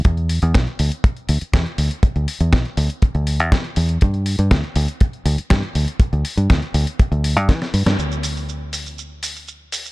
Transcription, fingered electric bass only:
\new Staff \with { instrumentName = "Fingered electric bass" } { \clef bass \time 4/4 \key g \major \tempo 4 = 121 e,8. e,16 b,,16 r16 d,16 r8. d,16 r16 e,16 r16 d,16 r16 | r16 d,16 r16 e,16 b,,16 r16 d,16 r8 d,8 e,16 r8 e,8 | g,8. g,16 d,16 r16 d,16 r8. d,16 r16 g,16 r16 d,16 r16 | r16 d,16 r16 g,16 d,16 r16 d,16 r8 d,8 g,16 e16 r16 g,16 g,16 |
d,1 | }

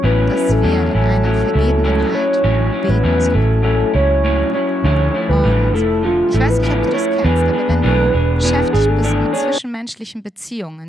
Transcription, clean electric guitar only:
\new Staff \with { instrumentName = "Clean electric guitar" } { \time 4/4 \key a \major \tempo 4 = 100 <a, fis cis' e'>8 <fis cis' e'>8 <a, fis cis' e'>8 <fis cis' e'>8 <a, fis cis' e'>8 <fis cis' e'>8 <a, fis cis' e'>8 <fis cis' e'>8 | <a, fis cis' e'>8 <fis cis' e'>8 <a, fis cis' e'>8 <fis cis' e'>8 <a, fis cis' e'>8 <fis cis' e'>8 <a, fis cis' e'>8 <fis cis' e'>8 | <d f a e'>8 <f a e'>8 <d f a e'>8 <f a e'>8 <d f a>8 <f a e'>8 <d f a e'>8 <f a e'>8 | <e b d' gis'>8 <b d' gis'>8 <e b d' gis'>8 <b d' gis'>8 <e b d' gis'>8 <b d' gis'>8 <e b d'>8 <b d' gis'>8 | }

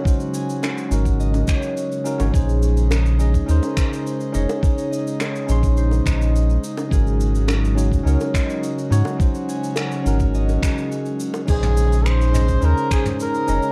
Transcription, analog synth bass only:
\new Staff \with { instrumentName = "Analog synth bass" } { \clef bass \time 4/4 \key bes \minor \tempo 4 = 105 r4. aes,,4 r4 r16 aes,,16 | bes,,2 ees,16 r4 r16 f,,16 r16 | r4. bes,,4 bes,,4 r8 | aes,,2 des,16 r4 r16 aes,16 r16 |
r4. aes,,4 r4. | bes,,2 ees,16 r4 r16 f,,16 r16 | }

